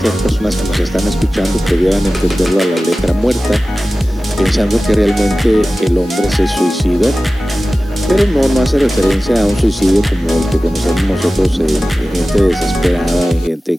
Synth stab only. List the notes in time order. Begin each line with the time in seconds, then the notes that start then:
3.08 B3 D#4 G#4 D#5
3.44 B3 D#4 G#4 D#5
3.68 B3 D#4 G#4 F#5
4.38 B3 D#4 G#4 D#5
4.94 B3 D#4 G#4 D#5
5.31 B3 D#4 G#4 D#5
5.54 B3 D#4 G#4 D#5
6.57 B3 D#4 G#4 C#5
6.80 B3 D#4 G#4 D#5
7.17 B3 D#4 G#4 D#5
7.40 B3 D#4 G#4 F#5
8.10 B3 D#4 G#4 D#5
8.66 B3 D#4 G#4 D#5
9.03 B3 D#4 G#4 D#5
9.26 B3 D#4 G#4 D#5
10.29 B3 D#4 G#4 C#5
10.52 A#3 F#4 G#4 C#5
10.89 A#3 F#4 G#4 C#5
11.12 A#3 F#4 G#4 D#5
11.82 A#3 F#4 G#4 C#5
12.38 A#3 F#4 G#4 C#5
12.75 A#3 F#4 G#4 C#5
12.98 A#3 F#4 G#4 C#5